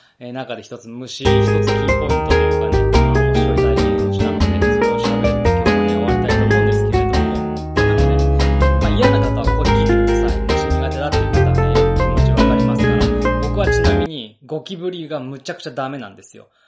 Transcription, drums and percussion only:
1.25 kick, closed hi-hat
1.46 closed hi-hat
1.67 cross-stick, closed hi-hat
1.88 kick, closed hi-hat
2.09 kick, closed hi-hat
2.30 cross-stick, closed hi-hat
2.51 closed hi-hat
2.72 kick, closed hi-hat
2.93 kick, cross-stick, closed hi-hat
3.14 closed hi-hat
3.36 closed hi-hat
3.56 kick, closed hi-hat
3.77 kick, cross-stick, closed hi-hat
3.99 closed hi-hat
4.20 closed hi-hat
4.40 kick, cross-stick, closed hi-hat
4.61 kick, closed hi-hat
4.83 closed hi-hat
5.04 cross-stick, closed hi-hat
5.24 kick, closed hi-hat
5.45 kick, closed hi-hat
5.67 cross-stick, closed hi-hat
5.88 closed hi-hat
6.08 kick, closed hi-hat
6.29 kick, cross-stick, closed hi-hat
6.50 closed hi-hat
6.71 closed hi-hat
6.92 kick, closed hi-hat
7.13 kick, cross-stick, closed hi-hat
7.35 closed hi-hat
7.56 closed hi-hat
7.77 kick, cross-stick, closed hi-hat
7.98 kick, closed hi-hat
8.19 closed hi-hat
8.39 cross-stick, closed hi-hat
8.60 kick, closed hi-hat
8.81 kick, closed hi-hat
9.02 cross-stick, closed hi-hat
9.23 closed hi-hat
9.44 kick, closed hi-hat
9.65 kick, cross-stick, closed hi-hat
9.86 closed hi-hat
10.07 closed hi-hat
10.28 kick, closed hi-hat
10.49 kick, cross-stick, closed hi-hat
10.70 closed hi-hat
10.91 closed hi-hat
11.12 kick, cross-stick, closed hi-hat
11.33 kick, closed hi-hat
11.54 closed hi-hat
11.75 cross-stick, closed hi-hat
11.96 kick, closed hi-hat
12.17 kick, closed hi-hat
12.38 cross-stick, closed hi-hat
12.59 closed hi-hat
12.80 kick, closed hi-hat
13.01 kick, cross-stick, closed hi-hat
13.21 closed hi-hat
13.42 closed hi-hat
13.64 kick, closed hi-hat
13.84 kick, cross-stick, closed hi-hat

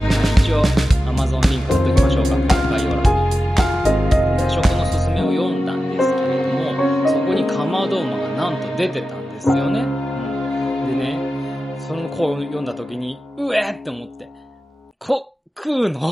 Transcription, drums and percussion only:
0.10 snare
0.24 snare
0.37 kick, snare
0.64 snare
0.77 snare
0.91 kick, closed hi-hat
1.17 closed hi-hat, floor tom
1.43 kick, snare, clap, closed hi-hat
1.71 closed hi-hat, floor tom
1.97 kick, closed hi-hat
2.25 closed hi-hat
2.50 kick, snare, clap, closed hi-hat
2.65 floor tom
2.78 closed hi-hat
2.91 floor tom
3.05 kick, closed hi-hat
3.31 closed hi-hat
3.57 kick, snare, clap, closed hi-hat
3.85 closed hi-hat
4.11 kick, closed hi-hat
4.38 closed hi-hat
4.64 kick, snare, clap, closed hi-hat
4.92 closed hi-hat

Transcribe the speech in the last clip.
はい。一応、Amazon リンク貼っときましょうか。これ概要欄に。この夜食のすすめを読んだんですけれども、そこにかまど馬がなんと出てたんですよね。うん。でね、その子を読んだ時に、うえって思って、こ、食うの？